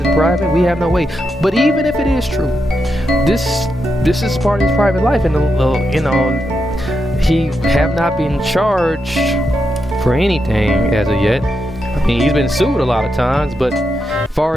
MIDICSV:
0, 0, Header, 1, 7, 480
1, 0, Start_track
1, 0, Tempo, 379747
1, 537, Time_signature, 4, 2, 24, 8
1, 18026, End_track
2, 0, Start_track
2, 0, Title_t, "Xylophone"
2, 0, Program_c, 0, 13
2, 59, Note_on_c, 0, 76, 79
2, 370, Note_off_c, 0, 76, 0
2, 1500, Note_on_c, 0, 81, 65
2, 1810, Note_off_c, 0, 81, 0
2, 1978, Note_on_c, 0, 76, 86
2, 2289, Note_off_c, 0, 76, 0
2, 3420, Note_on_c, 0, 78, 65
2, 3730, Note_off_c, 0, 78, 0
2, 3901, Note_on_c, 0, 76, 85
2, 4210, Note_off_c, 0, 76, 0
2, 5343, Note_on_c, 0, 78, 63
2, 5651, Note_off_c, 0, 78, 0
2, 5818, Note_on_c, 0, 76, 81
2, 6129, Note_off_c, 0, 76, 0
2, 7260, Note_on_c, 0, 78, 66
2, 7570, Note_off_c, 0, 78, 0
2, 7740, Note_on_c, 0, 76, 79
2, 8050, Note_off_c, 0, 76, 0
2, 9179, Note_on_c, 0, 78, 59
2, 9489, Note_off_c, 0, 78, 0
2, 9657, Note_on_c, 0, 76, 75
2, 9969, Note_off_c, 0, 76, 0
2, 11100, Note_on_c, 0, 81, 61
2, 11410, Note_off_c, 0, 81, 0
2, 11582, Note_on_c, 0, 76, 73
2, 11890, Note_off_c, 0, 76, 0
2, 13020, Note_on_c, 0, 81, 53
2, 13330, Note_off_c, 0, 81, 0
2, 13501, Note_on_c, 0, 76, 71
2, 13810, Note_off_c, 0, 76, 0
2, 14937, Note_on_c, 0, 81, 55
2, 15249, Note_off_c, 0, 81, 0
2, 15418, Note_on_c, 0, 76, 66
2, 15729, Note_off_c, 0, 76, 0
2, 16857, Note_on_c, 0, 81, 52
2, 17169, Note_off_c, 0, 81, 0
2, 17337, Note_on_c, 0, 76, 66
2, 17649, Note_off_c, 0, 76, 0
2, 18026, End_track
3, 0, Start_track
3, 0, Title_t, "Marimba"
3, 0, Program_c, 1, 12
3, 64, Note_on_c, 1, 74, 84
3, 371, Note_off_c, 1, 74, 0
3, 535, Note_on_c, 1, 81, 79
3, 848, Note_off_c, 1, 81, 0
3, 1022, Note_on_c, 1, 76, 65
3, 1331, Note_off_c, 1, 76, 0
3, 1499, Note_on_c, 1, 73, 68
3, 1810, Note_off_c, 1, 73, 0
3, 1978, Note_on_c, 1, 74, 85
3, 2289, Note_off_c, 1, 74, 0
3, 2459, Note_on_c, 1, 76, 73
3, 2770, Note_off_c, 1, 76, 0
3, 2932, Note_on_c, 1, 74, 66
3, 3247, Note_off_c, 1, 74, 0
3, 3418, Note_on_c, 1, 71, 67
3, 3729, Note_off_c, 1, 71, 0
3, 3897, Note_on_c, 1, 73, 83
3, 4209, Note_off_c, 1, 73, 0
3, 4370, Note_on_c, 1, 76, 75
3, 4686, Note_off_c, 1, 76, 0
3, 4857, Note_on_c, 1, 74, 63
3, 5169, Note_off_c, 1, 74, 0
3, 5336, Note_on_c, 1, 71, 68
3, 5649, Note_off_c, 1, 71, 0
3, 5823, Note_on_c, 1, 73, 81
3, 6131, Note_off_c, 1, 73, 0
3, 6297, Note_on_c, 1, 76, 72
3, 6609, Note_off_c, 1, 76, 0
3, 6779, Note_on_c, 1, 74, 68
3, 7090, Note_off_c, 1, 74, 0
3, 7263, Note_on_c, 1, 71, 65
3, 7571, Note_off_c, 1, 71, 0
3, 7734, Note_on_c, 1, 73, 81
3, 8048, Note_off_c, 1, 73, 0
3, 8213, Note_on_c, 1, 76, 72
3, 8527, Note_off_c, 1, 76, 0
3, 8693, Note_on_c, 1, 74, 62
3, 9008, Note_off_c, 1, 74, 0
3, 9173, Note_on_c, 1, 71, 64
3, 9488, Note_off_c, 1, 71, 0
3, 9647, Note_on_c, 1, 73, 78
3, 9965, Note_off_c, 1, 73, 0
3, 10130, Note_on_c, 1, 81, 73
3, 10446, Note_off_c, 1, 81, 0
3, 10616, Note_on_c, 1, 76, 65
3, 10928, Note_off_c, 1, 76, 0
3, 11090, Note_on_c, 1, 73, 65
3, 11406, Note_off_c, 1, 73, 0
3, 11580, Note_on_c, 1, 74, 74
3, 11890, Note_off_c, 1, 74, 0
3, 12058, Note_on_c, 1, 81, 69
3, 12369, Note_off_c, 1, 81, 0
3, 12550, Note_on_c, 1, 76, 62
3, 12853, Note_off_c, 1, 76, 0
3, 13025, Note_on_c, 1, 73, 58
3, 13332, Note_off_c, 1, 73, 0
3, 13500, Note_on_c, 1, 74, 76
3, 13810, Note_off_c, 1, 74, 0
3, 13980, Note_on_c, 1, 81, 71
3, 14290, Note_off_c, 1, 81, 0
3, 14458, Note_on_c, 1, 76, 54
3, 14769, Note_off_c, 1, 76, 0
3, 14936, Note_on_c, 1, 73, 58
3, 15248, Note_off_c, 1, 73, 0
3, 15410, Note_on_c, 1, 74, 72
3, 15726, Note_off_c, 1, 74, 0
3, 15896, Note_on_c, 1, 81, 61
3, 16208, Note_off_c, 1, 81, 0
3, 16375, Note_on_c, 1, 76, 56
3, 16688, Note_off_c, 1, 76, 0
3, 16857, Note_on_c, 1, 73, 56
3, 17169, Note_off_c, 1, 73, 0
3, 17326, Note_on_c, 1, 74, 70
3, 17645, Note_off_c, 1, 74, 0
3, 17811, Note_on_c, 1, 74, 70
3, 18026, Note_off_c, 1, 74, 0
3, 18026, End_track
4, 0, Start_track
4, 0, Title_t, "String section"
4, 0, Program_c, 2, 48
4, 17824, Note_on_c, 2, 72, 63
4, 17826, Note_on_c, 2, 67, 62
4, 18026, Note_off_c, 2, 67, 0
4, 18026, Note_off_c, 2, 72, 0
4, 18026, End_track
5, 0, Start_track
5, 0, Title_t, "Clean electric guitar"
5, 0, Program_c, 3, 27
5, 57, Note_on_c, 3, 61, 70
5, 369, Note_off_c, 3, 61, 0
5, 542, Note_on_c, 3, 73, 62
5, 850, Note_off_c, 3, 73, 0
5, 1019, Note_on_c, 3, 69, 64
5, 1330, Note_off_c, 3, 69, 0
5, 1977, Note_on_c, 3, 61, 66
5, 2289, Note_off_c, 3, 61, 0
5, 2459, Note_on_c, 3, 69, 63
5, 2769, Note_off_c, 3, 69, 0
5, 2936, Note_on_c, 3, 66, 62
5, 3248, Note_off_c, 3, 66, 0
5, 3897, Note_on_c, 3, 61, 70
5, 4209, Note_off_c, 3, 61, 0
5, 4375, Note_on_c, 3, 69, 61
5, 4688, Note_off_c, 3, 69, 0
5, 4860, Note_on_c, 3, 66, 65
5, 5170, Note_off_c, 3, 66, 0
5, 5821, Note_on_c, 3, 61, 68
5, 6130, Note_off_c, 3, 61, 0
5, 6298, Note_on_c, 3, 69, 61
5, 6609, Note_off_c, 3, 69, 0
5, 6783, Note_on_c, 3, 66, 62
5, 7091, Note_off_c, 3, 66, 0
5, 7736, Note_on_c, 3, 61, 68
5, 8048, Note_off_c, 3, 61, 0
5, 8218, Note_on_c, 3, 69, 59
5, 8529, Note_off_c, 3, 69, 0
5, 8696, Note_on_c, 3, 66, 61
5, 9008, Note_off_c, 3, 66, 0
5, 9657, Note_on_c, 3, 61, 65
5, 9969, Note_off_c, 3, 61, 0
5, 10133, Note_on_c, 3, 73, 60
5, 10447, Note_off_c, 3, 73, 0
5, 10609, Note_on_c, 3, 69, 61
5, 10926, Note_off_c, 3, 69, 0
5, 11576, Note_on_c, 3, 61, 66
5, 11888, Note_off_c, 3, 61, 0
5, 12052, Note_on_c, 3, 73, 59
5, 12367, Note_off_c, 3, 73, 0
5, 12531, Note_on_c, 3, 69, 57
5, 12847, Note_off_c, 3, 69, 0
5, 13493, Note_on_c, 3, 61, 60
5, 13807, Note_off_c, 3, 61, 0
5, 13979, Note_on_c, 3, 73, 53
5, 14290, Note_off_c, 3, 73, 0
5, 14453, Note_on_c, 3, 69, 55
5, 14767, Note_off_c, 3, 69, 0
5, 15412, Note_on_c, 3, 61, 60
5, 15727, Note_off_c, 3, 61, 0
5, 15894, Note_on_c, 3, 73, 48
5, 16208, Note_off_c, 3, 73, 0
5, 16373, Note_on_c, 3, 69, 53
5, 16688, Note_off_c, 3, 69, 0
5, 17336, Note_on_c, 3, 61, 54
5, 17648, Note_off_c, 3, 61, 0
5, 18026, End_track
6, 0, Start_track
6, 0, Title_t, "Oboe"
6, 0, Program_c, 4, 68
6, 17817, Note_on_c, 4, 60, 35
6, 17985, Note_off_c, 4, 60, 0
6, 18026, End_track
7, 0, Start_track
7, 0, Title_t, "Double bass section"
7, 0, Program_c, 5, 48
7, 0, Note_on_c, 5, 35, 64
7, 2311, Note_off_c, 5, 35, 0
7, 2453, Note_on_c, 5, 35, 71
7, 9988, Note_off_c, 5, 35, 0
7, 10130, Note_on_c, 5, 35, 68
7, 17667, Note_off_c, 5, 35, 0
7, 17815, Note_on_c, 5, 45, 65
7, 18026, Note_off_c, 5, 45, 0
7, 18026, End_track
0, 0, End_of_file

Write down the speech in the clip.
in private we have no way but even if it is true this this is part of his private life and uh, you know he have not been charged for anything as of yet i mean he's been sued a lot of times but far